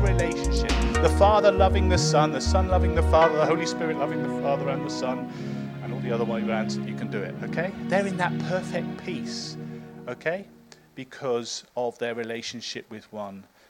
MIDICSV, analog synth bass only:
0, 0, Header, 1, 2, 480
1, 0, Start_track
1, 0, Key_signature, -6, "minor"
1, 0, Tempo, 504202
1, 1140, Time_signature, 4, 2, 24, 8
1, 12238, End_track
2, 0, Start_track
2, 0, Title_t, "Analog synth bass"
2, 0, Program_c, 0, 38
2, 0, Note_on_c, 0, 46, 95
2, 192, Note_off_c, 0, 46, 0
2, 421, Note_on_c, 0, 34, 96
2, 589, Note_off_c, 0, 34, 0
2, 661, Note_on_c, 0, 34, 106
2, 829, Note_off_c, 0, 34, 0
2, 900, Note_on_c, 0, 39, 92
2, 1237, Note_off_c, 0, 39, 0
2, 1501, Note_on_c, 0, 39, 101
2, 1585, Note_off_c, 0, 39, 0
2, 1621, Note_on_c, 0, 39, 103
2, 1861, Note_on_c, 0, 51, 101
2, 1875, Note_off_c, 0, 39, 0
2, 2113, Note_off_c, 0, 51, 0
2, 2341, Note_on_c, 0, 39, 96
2, 2509, Note_off_c, 0, 39, 0
2, 2581, Note_on_c, 0, 39, 101
2, 2749, Note_off_c, 0, 39, 0
2, 2821, Note_on_c, 0, 39, 100
2, 2989, Note_off_c, 0, 39, 0
2, 12238, End_track
0, 0, End_of_file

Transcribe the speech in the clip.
relationship. The Father loving the Son, the Son loving the Father, the Holy Spirit loving the Father and the Son, and all the other way around that you can do it, okay? They're in that perfect peace, okay? Because of their relationship with one